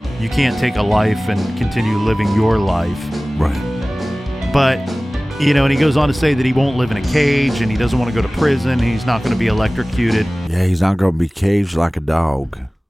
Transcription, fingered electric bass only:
X:1
M:4/4
L:1/16
Q:"Swing" 1/4=137
K:Bm
V:1 name="Fingered electric bass" clef=bass
B,,,2 z F,,2 z3 F,,6 G,,, G,,, | G,,2 z E,,,4- E,,, D,,2 z D,,3 C,,2 | B,,,2 z F,,2 z3 F,,6 G,,, G,,, | G,,2 z E,,,4- E,,, F,,,2 z F,,,3 F,,,2 |
B,,,4 B,,,2 A,,,2 B,,,2 z2 =F,,4 | B,,,4 B,,,2 A,,,2 B,,,2 z2 =F,,4 |]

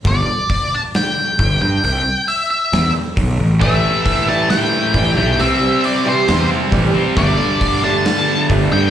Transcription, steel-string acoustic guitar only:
X:1
M:4/4
L:1/8
Q:1/4=135
K:Clyd
V:1 name="Steel-string acoustic guitar" clef=bass
z8 | z8 | [A,,E,G,] [A,,E,] [A,,E,] [A,,E,G,] [A,,E,] [A,,E,] [A,,E,G,] [A,,E,] | [C,E,G,] [C,E,] [C,E,] [C,E,G,] [C,E,] [C,E,] [C,E,G,] [C,E,] |
[G,A,D] [G,A,] [G,A,] [G,A,D] [G,A,] [G,A,] [G,A,D] [G,A,] |]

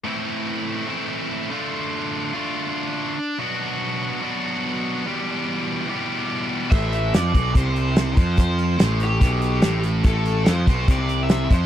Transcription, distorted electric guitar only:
X:1
M:4/4
L:1/8
Q:1/4=144
K:Am
V:1 name="Distorted electric guitar" clef=bass
[A,,E,A,CE]4 [A,,E,A,CE]3 [D,A,DF]- | [D,A,DF]3 [D,A,DF]4 z | [B,,^F,B,D^F]4 [B,,F,B,DF]4 | [E,,B,,E,G,B,G]4 [E,,B,,E,G,B,G]4 |
A,,2 F, B,, C,3 F,- | F,2 A,,2 B,,2 A,,2 | A,,2 F, B,, C,3 F, |]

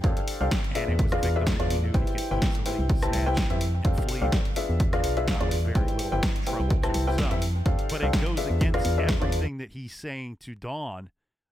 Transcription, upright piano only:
X:1
M:4/4
L:1/16
Q:"Swing 16ths" 1/4=126
K:C
V:1 name="Upright piano"
[DGAcf]3 [DGAcf] z2 [DF_ABe]3 [DF^GBf]2 [DFGBe] z [DFGBd] z2 | [EGBcg]3 [EGBcg] z2 [EGBcg]3 [EGBca]2 [EGBcg] z [EGBce] z2 | [DGAcf]3 [DGAcf] z2 [DF_ABe]3 [DF^GBf]2 [DFGBe] z [DFGBd] z2 | [EGBcg]3 [EGBcg] z2 [EGBcg]3 [EGBca]2 [EGBcg] z [EGBce] z2 |
[DGAcf]3 [DGAcf] z2 [DF_ABe]3 [DF^GBf]2 [DFGBe] z [DFGBd] z2 |]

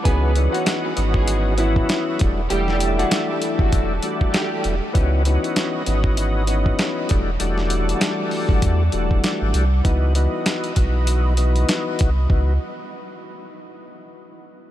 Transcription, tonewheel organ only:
X:1
M:4/4
L:1/8
Q:"Swing 16ths" 1/4=98
K:Elyd
V:1 name="Tonewheel organ"
[E,B,CDF] [E,B,CDF]2 [E,B,CDF]2 [E,B,CEF]2 [E,=G,=A,=DF] | [E,=G,=A,=DE]4- [E,G,A,DE] [E,G,A,DF]2 z | [E,B,CDF] [E,B,CDF]2 [E,B,CDF]2 [E,B,CDF]2 [E,=G,=A,=DF] | [E,=G,=A,=DF]4- [E,G,A,DF] [E,G,A,DF]2 z |
[E,B,DF] [E,B,DF]2 [E,B,DF]2 [E,B,DF]2 z | [E,B,DF] z6 z |]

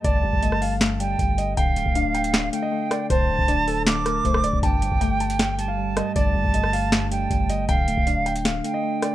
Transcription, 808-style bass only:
X:1
M:4/4
L:1/16
Q:1/4=157
K:Dphr
V:1 name="808-style bass" clef=bass
G,,,2 G,,, G,,, G,,,8 G,,,4 | D,,,3 D,,,6- D,,, z6 | D,,,2 D,,, D,,, D,,,8 D,,,3 D,,, | G,,,3 G,,,12 z |
G,,,2 G,,, G,,, G,,,8 G,,,4 | D,,,3 D,,,6- D,,, z6 |]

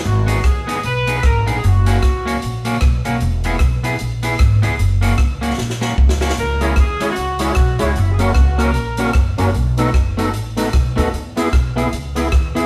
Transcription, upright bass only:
X:1
M:4/4
L:1/8
Q:"Swing" 1/4=152
K:F#mix
V:1 name="Upright bass" clef=bass
G,,,2 D,,2 B,,,2 G,,, A,,, | F,,,2 C,,2 A,,,2 B,,, B,,, | E,,,2 B,,,2 A,,,2 G,,, C,, | F,,,2 C,,2 A,,,2 C,,2 |
C,,2 D,,2 C,,2 B,,, C,, | F,,,2 C,,2 A,,,2 F,,, F,,, | B,,,2 F,,,2 =A,,,2 B,,, D,, | E,,2 B,,,2 C,,2 D,,2 |]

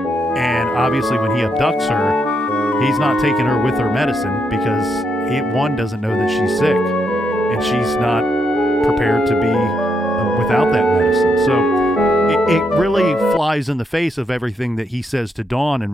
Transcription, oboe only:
X:1
M:3/4
L:1/8
Q:1/4=122
K:F#m
V:1 name="Oboe"
z G2 G G G | z F2 F F F | F2 F2 G2 | A2 A3 z |
a2 c4 | d2 f4 | ^e2 g4 | f2 a2 c2 |
e3 z e2 |]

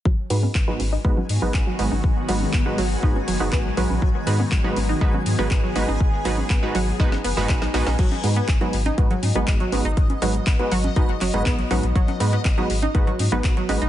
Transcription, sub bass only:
X:1
M:4/4
L:1/16
Q:1/4=121
K:G#m
V:1 name="Sub bass" clef=bass
G,,, z G,, z G,,, z G,,, z G,,, z G,, G,,, G,,, z G,,, G,,, | G,,, z G,,, z G,,, z G,,, z F,,, z F,,, F,,, A,,, z A,,, A,,, | G,,, z G,, z G,,, z G,,, z G,,, z G,, G,,, G,,, z G,,, G,,, | G,,, z G,,, z G,,, z G,,, z F,,, z F,,, F,,, A,,, z A,,, A,,, |
G,,, z G,, z G,,, z G,,, z G,,, z G,, G,,, G,,, z G,,, G,,, | G,,, z G,,, z G,,, z G,,, z F,,, z F,,, F,,, A,,, z A,,, A,,, | G,,, z G,, z G,,, z G,,, z G,,, z G,, G,,, G,,, z G,,, G,,, |]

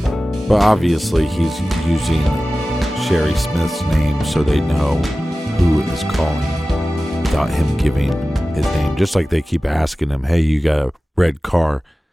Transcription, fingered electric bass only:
X:1
M:4/4
L:1/16
Q:1/4=108
K:Em
V:1 name="Fingered electric bass" clef=bass
B,,,3 B,,, z B,, z A,, z F,, z F,, z2 ^A,,,2 | B,,,3 B,,, z B,, z F,, B,, E,, z F,, F,,, z D,, ^D,, | E,,3 E,, z E, z A,, z G,, z G,, z2 ^D,,2 | E,,3 E,, z E, z A,, z G,, z D,, E,,2 E,,,2 |
z16 |]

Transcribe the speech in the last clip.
But obviously, he's using Sherry Smith's name so they know who is calling without him giving his name. Just like they keep asking him, hey, you got a red car.